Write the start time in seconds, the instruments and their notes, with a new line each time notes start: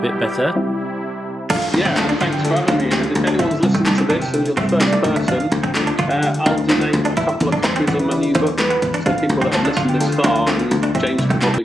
Already playing: supersaw synth B2 G3 E4 G4, synth pluck G3 B3 E4
0.55 supersaw synth C3 E4, synth pluck G3 C4 E4
1.50 synth pluck A3 D4 F4 A4, clean electric guitar D4, analog synth lead F5, kick, closed hi-hat, crash, downlifter
1.62 closed hi-hat
1.74 slap bass D2, muted clean electric guitar stroke, closed hi-hat
1.85 clean electric guitar C4, analog synth lead G5, kick, closed hi-hat
1.96 synth pluck A3 D4 F4 A4, analog synth lead A5, muted clean electric guitar stroke, snare, clap, closed hi-hat
2.09 clean electric guitar D4, closed hi-hat
2.21 slap bass D3, clean electric guitar F4, kick, closed hi-hat
2.32 analog synth lead G5, closed hi-hat
2.44 synth pluck A3 D4 F4 A4, closed hi-hat
2.56 closed hi-hat
2.68 slap bass D2, clean electric guitar D4, analog synth lead F5, closed hi-hat
2.80 closed hi-hat
2.91 synth pluck A3 D4 F4 G4, clean electric guitar C4, snare, clap, closed hi-hat
3.04 closed hi-hat
3.15 slap bass D2, muted clean electric guitar stroke, closed hi-hat
3.27 clean electric guitar D4, closed hi-hat
3.39 synth pluck A3 C4 E4 G4, clean electric guitar C4, analog synth lead E5, kick, closed hi-hat
3.51 closed hi-hat
3.63 slap bass C2, muted clean electric guitar stroke, closed hi-hat
3.75 clean electric guitar A3, analog synth lead G5, kick, closed hi-hat
3.85 synth pluck A3 C4 E4 G4, analog synth lead A5, muted clean electric guitar stroke, snare, clap, closed hi-hat
3.98 clean electric guitar C4, closed hi-hat
4.10 slap bass C3, clean electric guitar D4, kick, closed hi-hat
4.22 analog synth lead G5, closed hi-hat
4.33 synth pluck A3 C4 E4 A4, closed hi-hat
4.45 closed hi-hat
4.57 slap bass C2, clean electric guitar C4, analog synth lead E5, kick, closed hi-hat
4.69 closed hi-hat
4.80 synth pluck A3 C4 E4 G4, analog synth lead D5, snare, clap, closed hi-hat
4.92 clean electric guitar A3, closed hi-hat
5.04 slap bass D2, synth pluck A3 D4 F4 A4, muted clean electric guitar stroke, kick, closed hi-hat
5.16 clean electric guitar A3, closed hi-hat
5.28 clean electric guitar D4, analog synth lead F5, kick, closed hi-hat
5.40 closed hi-hat
5.52 slap bass D2, muted clean electric guitar stroke, closed hi-hat
5.63 clean electric guitar C4, analog synth lead G5, kick, closed hi-hat
5.74 synth pluck A3 D4 F4 A4, analog synth lead A5, muted clean electric guitar stroke, snare, clap, closed hi-hat
5.87 clean electric guitar D4, closed hi-hat
5.99 slap bass D3, clean electric guitar F4, kick, closed hi-hat
6.11 analog synth lead G5, closed hi-hat
6.22 synth pluck A3 D4 F4 G4, closed hi-hat
6.34 closed hi-hat
6.46 slap bass D2, clean electric guitar D4, analog synth lead F5, closed hi-hat
6.58 closed hi-hat
6.69 synth pluck A3 D4 F4 C5, clean electric guitar C4, snare, clap, closed hi-hat
6.81 closed hi-hat
6.93 slap bass D2, muted clean electric guitar stroke, closed hi-hat
7.05 clean electric guitar D4, closed hi-hat
7.17 synth pluck B3 E4 G4 B4, clean electric guitar E4, analog synth lead E5, kick, closed hi-hat
7.29 closed hi-hat
7.40 slap bass E2, muted clean electric guitar stroke, closed hi-hat
7.52 clean electric guitar D4, analog synth lead D5, kick, closed hi-hat
7.63 synth pluck B3 E4 G4 B4, analog synth lead C5, muted clean electric guitar stroke, snare, clap, closed hi-hat
7.76 clean electric guitar C4, closed hi-hat
7.87 slap bass E3, clean electric guitar B3, kick, closed hi-hat
7.99 analog synth lead B4, closed hi-hat
8.11 synth pluck B3 E4 G4 D5, closed hi-hat
8.23 closed hi-hat
8.35 slap bass E2, clean electric guitar A3, analog synth lead C5, closed hi-hat
8.47 closed hi-hat
8.58 synth pluck B3 E4 G4 A4, analog synth lead B4, snare, clap, closed hi-hat
8.70 clean electric guitar B3, closed hi-hat
8.82 slap bass E2, muted clean electric guitar stroke, kick, closed hi-hat
8.94 clean electric guitar D4, closed hi-hat
9.06 supersaw synth D3 F3 A3 F4, synth pluck A3 D4 F4 A4, clean electric guitar D4, analog synth lead F5, kick, closed hi-hat
9.18 closed hi-hat
9.29 slap bass D2, muted clean electric guitar stroke, closed hi-hat
9.41 clean electric guitar C4, analog synth lead G5, kick, closed hi-hat
9.52 synth pluck A3 D4 F4 A4, analog synth lead A5, muted clean electric guitar stroke, snare, clap, closed hi-hat
9.65 clean electric guitar D4, closed hi-hat
9.77 slap bass D3, clean electric guitar F4, kick, closed hi-hat
9.88 analog synth lead G5, closed hi-hat
10.00 synth pluck A3 D4 F4 A4, closed hi-hat
10.12 closed hi-hat
10.24 slap bass D2, clean electric guitar D4, analog synth lead F5, closed hi-hat
10.36 closed hi-hat
10.47 synth pluck A3 D4 F4 A4, clean electric guitar C4, snare, clap, closed hi-hat
10.59 closed hi-hat
10.71 slap bass D2, muted clean electric guitar stroke, closed hi-hat
10.83 clean electric guitar D4, closed hi-hat
10.95 supersaw synth C3 G3 A3 E4, synth pluck A3 C4 E4 G4, clean electric guitar C4, analog synth lead E5, kick, closed hi-hat
11.07 closed hi-hat
11.18 slap bass C2, muted clean electric guitar stroke, closed hi-hat
11.30 clean electric guitar A3, analog synth lead G5, kick, closed hi-hat
11.41 synth pluck A3 C4 E4 G4, analog synth lead A5, muted clean electric guitar stroke, snare, clap, closed hi-hat
11.54 clean electric guitar C4, closed hi-hat